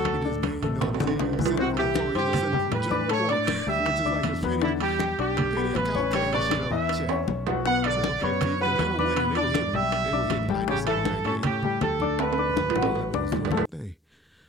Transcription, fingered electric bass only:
\new Staff \with { instrumentName = "Fingered electric bass" } { \clef bass \time 4/4 \key d \major \tempo 4 = 158 d,4. a,,4 a,,8 c,4~ | c,4. g,4. a,4~ | a,4. d,4 d,8 e,4~ | e,4. b,,4. a,,4~ |
a,,4. e,4. b,,4~ | b,,4. fis,4. e,4~ | e,4. b,,4 b,,8 a,,4~ | a,,4. a,4. d,4~ |
d,4. a,,4 cis,8 d,4 | }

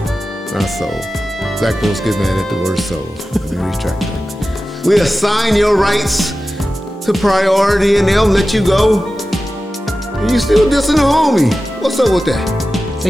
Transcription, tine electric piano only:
\new Staff \with { instrumentName = "Tine electric piano" } { \time 4/4 \key g \dorian \tempo 4 = 110 <g d' f' bes'>2~ <g d' f' bes'>8 <g d' f' d''>4. | <a e' g' c''>2~ <a e' g' c''>8 <a e' g' a'>4. | <d c' f' e''>2~ <d c' f' e''>8 <d c' f' g''>4. | <f d' g' a'>2~ <f d' g' a'>8 <f d' g' a'>4. |
<g d' f' bes'>2~ <g d' f' bes'>8 <g d' f' d''>4. | <a e' g' c''>2~ <a e' g' c''>8 <a e' g' a'>4. | }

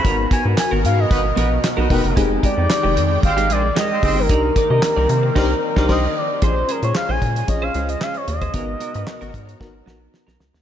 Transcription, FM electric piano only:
\new Staff \with { instrumentName = "FM electric piano" } { \time 4/4 \key aes \major \tempo 4 = 113 <ces' ees' ges' bes'>4. r2 <ces' ees' ges' bes'>16 r16 | <c' ees' g' aes'>4. r2 <c' ees' g' aes'>16 r16 | <d' ees' g' bes'>4. r8 <d' ees' g' c''>8 r16 <d' ees' g' c''>16 <d' ees' g' c''>8 r8 | <des' f' aes' c''>4. r8 <des' f' aes' des''>16 r16 <des' f' aes' c''>4 r8 |
<ces' ees' ges' bes'>4. r8 <ces' ees' ges' bes'>16 r16 <ces' ees' ges' bes'>4 r8 | }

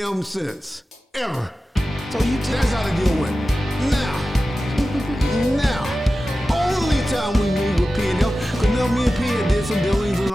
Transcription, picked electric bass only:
\new Staff \with { instrumentName = "Picked electric bass" } { \clef bass \time 4/4 \key g \major \tempo 4 = 140 r1 | g,,8 r8 g,,4 g,,4 d,4 | g,,4 g,,4 b,,4 g,,4 | g,,4 d,4 b,,4 g,,4 |
g,,8 r8 d,4 g,,4 a,,4 | b,,4 fis,4 d,4 b,,4 | }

